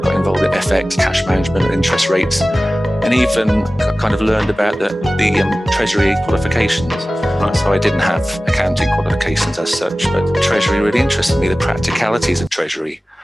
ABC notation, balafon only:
X:1
M:4/4
L:1/16
Q:"Swing 16ths" 1/4=96
K:G#m
V:1 name="Balafon"
z [EG] [FA] z [CG] z [DF] z [EG] z [GB] z2 [Ac] [GB] z | z [GB] [Ac] z [Bd] z [Bd] z [Bd] z [GB] z2 [EG] z [GB] | z [EG] [FA] z [Ac] z [Ac] z [Gc] z [GB] z2 [EG] [GB] z | z [GB] [Ac] z [Bd] z [Bd] z [Bd] z [GB] z2 [EG] z [GB] |
z [EG] [FA] z [Ac] z [Ac] z [Gc] z [GB] z2 [EG] [GB] z |]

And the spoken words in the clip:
got involved in FX, cash management, interest rates, and even kind of learned about the the um, treasury qualifications. Right. So I didn't have accounting qualifications as such, but treasury really interested me. The practicalities of treasury